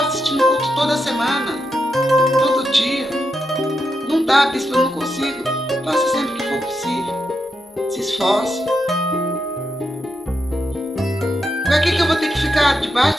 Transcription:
Already playing: C3 D#5
0.13 D#4 F4 G#4
0.36 D#4 F4 G#4 C5
0.58 C3 A#4
0.82 A#3 C4 D#4
1.05 A#3 C4 D#4 A#4
1.28 G3 G4
1.51 A#3 C4 D#4
1.72 A#3 C4 D#4 A#4
1.93 C#3 C5
2.02 C5
2.09 C5
2.18 C4 C#4 F4 C5
2.26 C5
2.33 C5
2.39 C4 C#4 F4 C5
2.47 C5
2.64 G#3 C#5
2.88 C4 C#4 F4
3.10 C4 C#4 F4 C#5
3.33 D#3 D#5
3.41 D#5
3.49 D#5
3.55 C#4 D#4 G4 D#5
3.63 D#5
3.70 D#5
3.78 C#4 D#4 G4 D#5
3.85 D#5
3.92 D#5
4.01 A#3 D#5
4.10 D#5
4.29 C#4 D#4 G4
4.53 C#4 D#4 G4
4.74 F3 C5
5.00 D#4 F4 G#4 D#5
5.20 D#4 F4 G#4 F5
5.44 C3 D#5
5.69 D#4 F4 G#4 C#5
5.91 D#4 F4 G#4 C5
6.13 A#3 G4
6.39 G#4 A#4 C#5
6.61 G#4 A#4 C#5
6.83 F3 A#4
7.08 G#4 A#4 C#5
7.29 G#4 A#4 C#5
7.52 G#3
7.76 G4 G#4 C5
7.98 G4 G#4 C5
8.20 C4 E5
8.44 A#4 C5 E5
8.66 A#4 C5 E5
8.88 F3 D#5
9.12 D#4 F4 G#4
9.34 D#4 F4 G#4
9.56 C3
9.80 D#4 F4 G#4
10.03 D#4 F4 G#4
10.26 C2 C3
10.51 C4 E4 A#4
10.75 C4 E4 A#4
10.96 G2 G3 E5
11.21 C4 E4 A#4 F5
11.43 C4 E4 A#4 G5
11.65 F2 F3 G#5
11.76 G#5
11.83 G#5
11.91 D#4 F4 G#4 G#5
11.97 G#5
12.04 G#5
12.12 D#4 F4 G#4 G#5
12.19 G#5
12.23 G#5
12.30 G#5
12.34 C2 C3 G#5
12.46 G#5
12.54 G#5
12.60 D#4 F4 G#4 G#5
12.80 D#4 F4 G#4
13.03 G2 G3

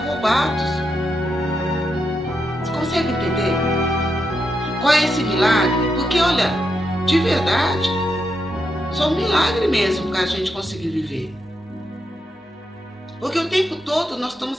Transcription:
Already playing: F#1 F#2 A#3 C#4 F#4 F#5 F#6
0.25 D#2 F#3 C#4 G#4 C#5 G#5
0.59 F#3 C#4 F#4
0.93 F#3 C#4 F#4 F#5
1.26 F#3 C#4 F#4 A#4 A#5
1.59 F#3 C#4 F#4
1.93 F#3 C#4 F#4 F#5
2.26 E1 E2 E3 B3 E4 G4 B4 G5 E6
2.60 G3 B3 E4 E5
2.95 G3 B3 E4 F#4 F#5
3.28 G3 B3 E4 G4 G5
3.62 G3 B3 E4
3.96 G3 B3 E4
4.29 B1 B2 F#3 D#4 F#4 G#4 G#5
4.66 F#3 B3 D#4
5.01 F#3 B3 D#4 F#4 F#5
5.38 F#3 B3 D#4 B4 B5 D#6
5.74 F#3 B3 D#4
6.08 F#3 B3 D#4 F#4 F#5
6.42 F#1 F#2 C#4 G#4 G#5 C#6
6.76 F#3 C#4 F#4 F#5
7.10 F#3 C#4 F#4 G#4 G#5
7.46 F#3 C#4 F#4 A#4 A#5
7.82 F#3 C#4 F#4
8.17 F#3 C#4 F#4
8.50 D#2 F#3 F#4 F#5
8.89 F#3 C#4 F#4
9.25 F#3 C#4 F#4
9.59 D#2 F#3 C#4 F#4
9.94 C#2 F#3 C#4 F#4
10.30 D#2 F#3 C#4 F#4
10.65 G#2 B3 D#4 F#4
11.69 F#3 B3 D#4

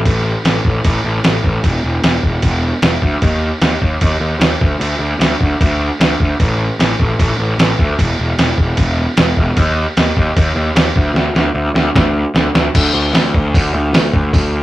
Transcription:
0.05 A1, kick, crash
0.45 A1, snare, crash
0.65 A1, kick
0.85 A1, kick, crash
1.04 A1
1.24 A1, snare, crash
1.44 A1, kick
1.64 E1, kick, crash
1.84 E1
2.04 E1, snare, crash
2.23 E1, kick
2.42 E1, kick, crash
2.82 E1, snare, crash
3.02 D2, kick
3.22 D#2, kick, crash
3.62 D#2, snare, crash
3.82 D#2, kick
4.01 D#2, kick, crash
4.20 D#2
4.40 D#2, snare, crash
4.61 D2, kick
4.80 D2, crash
4.99 D2
5.19 D2, snare, crash
5.41 D2, kick
5.61 D2, kick, crash
6.00 D2, snare, crash
6.20 D2, kick
6.40 A1, kick, crash
6.79 A1, snare, crash
7.00 A1, kick
7.19 A1, kick, crash
7.38 A1
7.58 A1, snare, crash
7.79 D2, kick
7.99 E1, kick, crash
8.19 E1
8.38 E1, snare, crash
8.58 E1, kick
8.77 E1, kick, crash
9.17 E1, snare, crash
9.37 E1, kick
9.57 D#2, kick, crash
9.97 D#2, snare, crash
10.17 D#2, kick
10.37 D#2, kick, crash
10.56 D#2
10.75 D#2, snare, crash
10.96 D2, kick
11.14 D2, snare
11.35 D2, snare
11.55 D2
11.74 D2, snare
11.95 D2, kick, snare
12.35 D2, snare
12.55 D2, snare
12.75 D2, kick, open hi-hat, crash
12.94 D2
13.13 D2, snare, open hi-hat
13.34 D2, kick
13.54 D2, kick, open hi-hat
13.74 D2
13.93 D2, snare, open hi-hat
14.13 D2, kick
14.33 D2, kick, open hi-hat

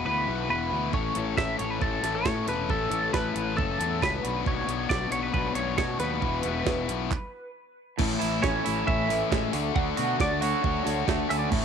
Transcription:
0.05 D2 E3 B3 E4 F#4 B4
0.27 B1 E2 B2 E3 B3 E4 F#4
0.48 E1 E3 B3 E4 F#4 B4
0.71 D2 E3 B3 E4 F#4
0.91 A1 A2 E3 A3 C#4 A4 C#5, kick
1.14 A1 A3 C#4 A4, closed hi-hat
1.36 A1 A2 E3 A3 C#4 A4 E5, kick, snare
1.59 A1 A3 C#4 A4 C#5, closed hi-hat
1.71 B4
1.81 A1 E3 A3 C#4 A4, kick
2.03 A1 A2 E3 A3 C#4 A4, snare, closed hi-hat
2.15 C#5
2.25 A2 E3 A3 C#4 A4, kick, snare
2.47 E1 A3 C#4 A4 B4, snare, closed hi-hat
2.68 A1 A2 E3 A3 C#4 A4, kick
2.90 A1 A3 C#4 A4, closed hi-hat
3.13 A1 A2 E3 A3 C#4 A4 B4, kick, snare
3.34 A1 A3 C#4 A4, closed hi-hat
3.56 F#1 E3 A3 C#4 A4, kick
3.79 E2 A2 E3 A3 C#4 A4, closed hi-hat
4.01 C#2 E3 A3 C#4 A4 B4, kick, snare
4.23 B1 B2 F#3 B3 D4 F#4, closed hi-hat
4.44 B1 B2 F#3 B3 D4 F#4 C#5, kick
4.67 B1 B3 D4 F#4, closed hi-hat
4.89 B1 B2 F#3 B3 D4 F#4 D5, kick, snare
5.10 B1 B3 D4 F#4 C#5, closed hi-hat
5.23 B4
5.32 B1 F#3 B3 D4 F#4 B4, kick
5.54 B1 B2 F#3 B3 D4 F#4 C#5, closed hi-hat
5.77 B2 F#3 B3 D4 F#4 C#5, kick, snare
5.99 D#2 B3 D4 F#4 B4, snare, closed hi-hat
6.21 E1 E2 B2 E3 B3 E4 F#4, kick
6.42 E1 E3 B3 E4 F#4, closed hi-hat
6.64 E1 E2 B2 E3 B3 E4 F#4, kick, snare
6.88 B1 E3 B3 E4 F#4, closed hi-hat
7.11 kick, clap
7.98 A1 A2 E3 A3 C#4 E4 A4 E5 G#5 C#6, kick, crash
8.21 A1 A3 C#4 E4, open hi-hat
8.43 A1 E3 A3 C#4 E4 C#5, kick, snare
8.64 A1 A2 E3 A3 C#4 E4, open hi-hat
8.86 A1 E3 A3 C#4 E4 E5, kick
9.08 A2 E3 A3 C#4 E4, open hi-hat
9.30 A1 E3 G#3 A3 C#4 E4, kick, snare
9.51 D2 D4 F#4 F#5, open hi-hat
9.55 D3 A3
9.75 D2 D3 A3 D4 F#4 F#5, kick
9.97 B2 D4 F#4, open hi-hat
10.02 A3
10.19 D2 D3 A3 D4 F#4 D5, kick, snare
10.41 D3 A3 D4 F#4 C#5, open hi-hat
10.63 D2 D3 A3 D4 F#4, kick
10.84 D2 D3 A3 D4 F#4, open hi-hat
11.06 D2 D3 A3 D4 F#4, kick, snare
11.29 D2 A3 C#4 D4 F#4 E5, open hi-hat
11.39 D5
11.49 A1 A2 E3 A3 C#4 E4 A4 C#5 E5 G#5, kick, crash

